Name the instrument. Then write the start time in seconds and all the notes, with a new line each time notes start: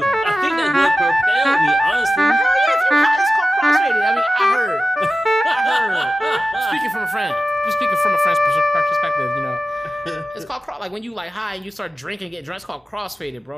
oboe
0.01 C#5
0.14 A4
0.25 G#4
0.36 F#4
0.50 E4
0.63 D4
0.73 C#4
0.86 A5
0.97 G5
1.09 A5
1.23 F#5
1.35 G5
1.45 C#4
1.55 A5
1.67 G5
1.80 A5
1.92 F#5
2.05 G5
2.17 D4
2.31 G5
2.45 F#5
2.55 G5
2.67 E5
2.81 F#5
2.91 D4
3.05 A5
3.18 G5
3.27 A5
3.42 F#5
3.53 G5
3.62 D4
3.76 G5
3.90 F#5
4.01 G5
4.16 E5
4.27 F#5
4.40 G4
4.55 F#5
4.68 E5
4.80 F#5
4.96 D5
5.11 E5
5.25 A4
5.42 A5
5.56 G5
5.71 A5
5.89 F#5
6.04 G5
6.20 A4
6.38 A5
6.54 G5
6.73 A5
6.93 F#5
7.13 G5
7.30 D5